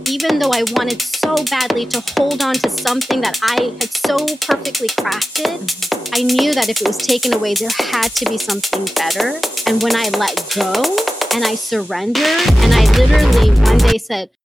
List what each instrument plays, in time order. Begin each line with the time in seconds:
0.06 open hi-hat
0.20 closed hi-hat
0.29 kick
0.43 closed hi-hat
0.53 open hi-hat
0.67 closed hi-hat
0.76 kick
0.90 closed hi-hat
1.00 open hi-hat
1.14 closed hi-hat
1.23 kick
1.37 closed hi-hat
1.47 open hi-hat
1.61 closed hi-hat
1.70 kick
1.94 open hi-hat
2.08 closed hi-hat
2.17 kick
2.31 closed hi-hat
2.40 open hi-hat
2.54 closed hi-hat
2.64 kick
2.78 closed hi-hat
2.87 open hi-hat
3.01 closed hi-hat
3.11 kick
3.25 closed hi-hat
3.34 open hi-hat
3.48 closed hi-hat
3.58 kick
3.81 open hi-hat
3.95 closed hi-hat
4.04 kick
4.18 closed hi-hat
4.28 open hi-hat
4.42 closed hi-hat
4.51 kick
4.65 closed hi-hat
4.75 open hi-hat
4.89 closed hi-hat
4.98 kick, shaker
5.12 closed hi-hat
5.22 open hi-hat, shaker
5.36 closed hi-hat, shaker
5.45 kick, shaker
5.68 open hi-hat, shaker
5.82 closed hi-hat, shaker
5.92 kick, shaker
6.06 closed hi-hat
6.15 open hi-hat, shaker
6.29 closed hi-hat, shaker
6.39 kick, shaker
6.53 closed hi-hat
6.62 open hi-hat, shaker
6.76 closed hi-hat, shaker
6.86 kick, shaker
7.00 closed hi-hat
7.09 open hi-hat, shaker
7.23 closed hi-hat, shaker
7.33 kick, shaker
7.56 open hi-hat, shaker
7.70 closed hi-hat, shaker
7.79 kick, shaker
7.93 closed hi-hat
8.03 open hi-hat, shaker
8.17 closed hi-hat, shaker
8.26 kick, shaker
8.40 closed hi-hat
8.50 open hi-hat, shaker
8.64 closed hi-hat, shaker
8.73 kick, shaker
8.87 closed hi-hat
8.96 kick, open hi-hat, shaker
9.10 closed hi-hat, shaker
9.20 kick, shaker
9.43 kick, open hi-hat, shaker
9.57 closed hi-hat, shaker
9.67 kick, shaker
9.81 closed hi-hat
9.90 kick, open hi-hat, shaker
10.04 closed hi-hat, shaker
10.14 kick, shaker
10.28 closed hi-hat
10.37 kick, open hi-hat, shaker
10.51 closed hi-hat, shaker
10.61 kick, shaker
10.75 kick, closed hi-hat
10.84 kick, open hi-hat, shaker
10.98 kick, closed hi-hat, shaker
11.07 kick, shaker
11.21 kick, open hi-hat
11.31 kick, open hi-hat, shaker
11.45 kick, closed hi-hat, shaker
12.15 snare
12.25 snare
12.39 snare
12.48 wobble bass G#1, kick, crash, shaker
12.62 closed hi-hat
12.72 wobble bass G#1, open hi-hat, shaker
12.86 closed hi-hat, shaker
12.95 kick, clap, shaker
13.09 wobble bass B1
13.19 open hi-hat, shaker
13.33 closed hi-hat, shaker
13.42 kick, shaker
13.56 wobble bass G#1, closed hi-hat
13.66 open hi-hat, shaker
13.79 wobble bass A#1, closed hi-hat, shaker
13.89 kick, clap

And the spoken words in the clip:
even though I wanted so badly to hold on to something that I had so perfectly crafted, mm-hmm. I knew that if it was taken away, there had to be something better. And when I let go and I surrendered, and I literally one day said,